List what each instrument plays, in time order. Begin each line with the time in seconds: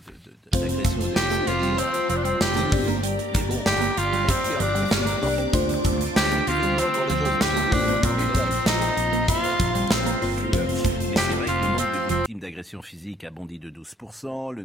0.53 fingered electric bass F1, clean electric guitar F3, fm electric piano A3 C4 F4 C5, string machine F4 C5 A5 C6, kick, closed hi-hat
0.69 muted clean electric guitar stroke, closed hi-hat
0.84 fingered electric bass F1, clean electric guitar A3, kick, closed hi-hat
1.01 closed hi-hat
1.16 fingered electric bass F1, tenor saxophone G4, snare
1.31 clean electric guitar A3, closed hi-hat
1.47 fingered electric bass F1, tenor saxophone F4, muted clean electric guitar stroke, closed hi-hat
1.62 clean electric guitar G3, closed hi-hat
1.78 tenor saxophone C4, muted clean electric guitar stroke, closed hi-hat
1.94 closed hi-hat
2.09 fingered electric bass F1, clean electric guitar F3, tenor saxophone C4, closed hi-hat
2.17 tenor saxophone D4
2.24 clean electric guitar G3, tenor saxophone C4, closed hi-hat
2.41 fingered electric bass F1, tenor saxophone G4, snare
2.56 clean electric guitar A3, closed hi-hat
2.72 fingered electric bass G1, fm electric piano G2 A#3 D4 G4 D5, string machine G4 D5 A#5 D6, muted clean electric guitar stroke, kick, open hi-hat
2.88 clean electric guitar A#3, closed hi-hat
3.03 clean electric guitar G3, closed hi-hat
3.19 muted clean electric guitar stroke, closed hi-hat
3.34 fingered electric bass G1, clean electric guitar A#3, kick, closed hi-hat
3.51 closed hi-hat
3.66 fingered electric bass G1, tenor saxophone G4, snare
3.81 clean electric guitar A#3, closed hi-hat
3.97 fingered electric bass G1, tenor saxophone F4, muted clean electric guitar stroke, closed hi-hat
4.13 clean electric guitar G3, closed hi-hat
4.28 tenor saxophone C4, muted clean electric guitar stroke, kick, closed hi-hat
4.44 closed hi-hat
4.60 fingered electric bass G1, clean electric guitar F3, tenor saxophone D4, closed hi-hat
4.75 clean electric guitar G3, closed hi-hat
4.91 fingered electric bass G1, tenor saxophone D4, snare
5.07 clean electric guitar A#3, closed hi-hat
5.22 fingered electric bass C2, fm electric piano A#3 D4 G4 D5, muted clean electric guitar stroke, open hi-hat
5.38 clean electric guitar C4, closed hi-hat
5.53 fingered electric bass D2, fm electric piano D3 A3 D4 F4 C5, clean electric guitar D4, string machine F4 C5 A5, kick, closed hi-hat
5.69 muted clean electric guitar stroke, closed hi-hat
5.84 fingered electric bass D2, clean electric guitar A3, kick, closed hi-hat
6.01 closed hi-hat
6.16 fingered electric bass D2, tenor saxophone G4, snare
6.32 clean electric guitar A3, closed hi-hat
6.47 fingered electric bass D2, tenor saxophone F4, muted clean electric guitar stroke, closed hi-hat
6.63 clean electric guitar G3, closed hi-hat
6.78 tenor saxophone C4, muted clean electric guitar stroke, closed hi-hat
6.94 closed hi-hat
7.10 fingered electric bass D2, clean electric guitar F3, tenor saxophone C4, closed hi-hat
7.25 clean electric guitar G3, closed hi-hat
7.41 fingered electric bass D2, tenor saxophone G4, snare
7.57 clean electric guitar A3, closed hi-hat
7.71 fingered electric bass A1, fm electric piano A3 D4 F4 C5, tenor saxophone D4, muted clean electric guitar stroke, kick, open hi-hat
7.88 clean electric guitar C4, closed hi-hat
8.03 fingered electric bass A#1, fm electric piano A#2 A#3 C4 F4 C5, clean electric guitar A#3, tenor saxophone C4, string machine C5 A#5 C6, kick, closed hi-hat
8.19 muted clean electric guitar stroke, closed hi-hat
8.35 fingered electric bass A#1, clean electric guitar C4, kick, closed hi-hat
8.51 closed hi-hat
8.66 fingered electric bass A#1, tenor saxophone D#4, snare
8.81 clean electric guitar C4, closed hi-hat
8.97 fingered electric bass A#1, muted clean electric guitar stroke, closed hi-hat
9.12 clean electric guitar A#3, closed hi-hat
9.28 tenor saxophone F4, muted clean electric guitar stroke, kick, closed hi-hat
9.44 closed hi-hat
9.59 fingered electric bass A#1, clean electric guitar F3, kick, closed hi-hat
9.75 clean electric guitar G3, closed hi-hat
9.91 fingered electric bass A#1, tenor saxophone C4, snare
10.06 clean electric guitar A#3, closed hi-hat
10.21 fingered electric bass G1, fm electric piano A#3 C4 F4 C5, muted clean electric guitar stroke, open hi-hat
10.38 clean electric guitar C4, closed hi-hat
10.52 fingered electric bass F1, clean electric guitar F3, fm electric piano A3 C4 F4 C5, string machine A5, kick, closed hi-hat
10.69 muted clean electric guitar stroke, closed hi-hat
10.84 fingered electric bass F1, clean electric guitar A3, kick, closed hi-hat
11.00 closed hi-hat
11.15 fingered electric bass F1, tenor saxophone G4, snare
11.32 clean electric guitar A3, closed hi-hat
11.47 fingered electric bass F1, tenor saxophone F4, muted clean electric guitar stroke, closed hi-hat
11.62 clean electric guitar G3, closed hi-hat
11.78 tenor saxophone C4, muted clean electric guitar stroke, closed hi-hat
11.94 closed hi-hat
12.09 fingered electric bass F1, clean electric guitar F3, tenor saxophone C4, closed hi-hat